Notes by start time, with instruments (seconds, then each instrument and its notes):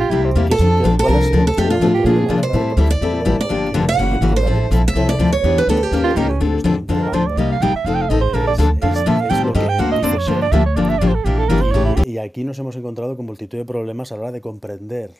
Already playing: steel-string acoustic guitar G4
0.00 soprano saxophone F4
0.10 upright bass C2, steel-string acoustic guitar C3 G3 A#3 E4 G4, soprano saxophone E4
0.25 soprano saxophone C4
0.35 upright bass E2, steel-string acoustic guitar C3 G3 A#3 E4 G4
0.51 steel-string acoustic guitar A4
0.59 upright bass F2, steel-string acoustic guitar F3 C4 D4 A4
0.84 upright bass A#1, steel-string acoustic guitar F3 C4 D4 A4
0.99 steel-string acoustic guitar A#4
1.08 upright bass C2, steel-string acoustic guitar F3 C4 D4 A4
1.32 upright bass D2, steel-string acoustic guitar F3 C4 D4 A4
1.47 steel-string acoustic guitar A4
1.57 upright bass F2, steel-string acoustic guitar B2 F3 A3 D4 G4 A4
1.70 steel-string acoustic guitar F4
1.80 upright bass A2, steel-string acoustic guitar B2 F3 A3 D4 A4
1.94 soprano saxophone G4
2.04 upright bass A#2, steel-string acoustic guitar D3 F3 A#3 D4 G#4, soprano saxophone G#4
2.29 upright bass C3, steel-string acoustic guitar D3 F3 A#3 D4 G#4
2.43 steel-string acoustic guitar C5
2.53 upright bass A2, steel-string acoustic guitar E3 G3 C4 E4 A4
2.76 upright bass D2, steel-string acoustic guitar E3 G3 C4 E4 A4
2.90 steel-string acoustic guitar D5
3.01 upright bass E2, steel-string acoustic guitar E3 G3 C4 E4 A4
3.25 upright bass A1, steel-string acoustic guitar E3 G3 C4 E4 A4
3.39 steel-string acoustic guitar D5, muted upright bass stroke
3.49 upright bass G1, steel-string acoustic guitar D3 F3 A#3 D4 G4
3.74 upright bass F1, steel-string acoustic guitar D3 F3 A#3 D4 G4
3.89 steel-string acoustic guitar F#5
3.98 upright bass F#1, steel-string acoustic guitar C#3 E3 A#3 C#4 F#4
4.21 upright bass G#1, steel-string acoustic guitar C#3 E3 A#3 C#4 F#4
4.36 steel-string acoustic guitar C5
4.46 upright bass A1, steel-string acoustic guitar F3 C4 E4 A4
4.71 upright bass A#1, steel-string acoustic guitar F3 C4 E4 A4
4.88 steel-string acoustic guitar E5
4.95 upright bass C2, steel-string acoustic guitar F3 C4 E4 A4
5.09 steel-string acoustic guitar D5
5.19 upright bass D2, steel-string acoustic guitar F3 C4 E4 A4
5.32 steel-string acoustic guitar C#5
5.43 upright bass E2, steel-string acoustic guitar E3 B3 D4 G4
5.58 steel-string acoustic guitar B4
5.67 upright bass D2, steel-string acoustic guitar E3 B3 D4 G4 A4
5.83 steel-string acoustic guitar G4
5.91 upright bass D#2, steel-string acoustic guitar D#3 A#3 C#4 G4 A#4
6.04 soprano saxophone F4
6.16 upright bass C#2, steel-string acoustic guitar D#3 A#3 C#4 G4 A#4, soprano saxophone D#4
6.30 soprano saxophone C#4
6.40 upright bass D2, steel-string acoustic guitar D3 F3 C4 D4 A4
6.64 upright bass E2, steel-string acoustic guitar D3 F3 C4 D4 A4
6.89 upright bass F2, steel-string acoustic guitar D3 F3 C4 D4 A4, soprano saxophone A4
7.02 soprano saxophone A#4
7.12 upright bass D2, steel-string acoustic guitar D3 F3 C4 D4 A4, soprano saxophone C5
7.27 soprano saxophone D5
7.36 upright bass C2, steel-string acoustic guitar C3 G3 A#3 D#4 G4, soprano saxophone D#5
7.52 soprano saxophone F5
7.60 upright bass A#1, steel-string acoustic guitar C3 G3 A#3 D#4 G4, soprano saxophone G5
7.74 soprano saxophone E5, muted upright bass stroke
7.84 upright bass F1, steel-string acoustic guitar F3 C4 D#4 A4, soprano saxophone F5
7.95 soprano saxophone G5
8.02 soprano saxophone F5
8.09 upright bass A1, steel-string acoustic guitar F3 C4 D#4 A4, soprano saxophone D#5
8.21 soprano saxophone C5
8.33 upright bass A#1, steel-string acoustic guitar D3 F3 A#3 D4 A4, soprano saxophone A#4
8.47 soprano saxophone D5
8.58 upright bass D2, steel-string acoustic guitar D3 F3 A#3 D4 A4
8.82 upright bass F2, steel-string acoustic guitar D3 F3 A#3 D4 A4, soprano saxophone F5
8.96 soprano saxophone D5
9.06 upright bass A#2, steel-string acoustic guitar D3 F3 A#3 D4 A4, soprano saxophone E5
9.21 soprano saxophone F5
9.30 upright bass A2, steel-string acoustic guitar D#3 G3 C4 G4 A4, soprano saxophone G5
9.44 soprano saxophone C5
9.55 upright bass G2, steel-string acoustic guitar D#3 G3 C4 G4 A4, soprano saxophone D#5
9.69 soprano saxophone G5
9.78 upright bass D2, steel-string acoustic guitar D3 A#3 C4 F#4 C5, soprano saxophone F#5
9.92 soprano saxophone D#5
10.02 upright bass F2, steel-string acoustic guitar D3 A#3 C4 F#4 C5, soprano saxophone D5
10.18 soprano saxophone C#5
10.27 upright bass G2, steel-string acoustic guitar D3 F3 A#3 D4 G4, soprano saxophone C5
10.42 soprano saxophone D5
10.52 upright bass D2, steel-string acoustic guitar D3 F3 A#3 D4 G4, soprano saxophone E5
10.66 soprano saxophone C#5
10.76 upright bass G1, steel-string acoustic guitar D3 F3 A#3 D4 G4, soprano saxophone D5
10.89 soprano saxophone E5
10.98 upright bass A1, steel-string acoustic guitar D3 F3 A#3 D4, soprano saxophone D5
11.03 steel-string acoustic guitar G4
11.08 soprano saxophone C5
11.15 soprano saxophone A4
11.24 upright bass A#1, steel-string acoustic guitar E3 A#3 D4 G4, soprano saxophone G4
11.38 soprano saxophone A4
11.49 upright bass G1, steel-string acoustic guitar E3 A#3 D4 G4, soprano saxophone A#4
11.61 soprano saxophone C5
11.71 upright bass A1, steel-string acoustic guitar C#3 E3 A3 C#4 G4, soprano saxophone C#5
11.85 soprano saxophone E4
11.96 upright bass C#2, steel-string acoustic guitar C#3 E3 A3 C#4 G4, soprano saxophone G4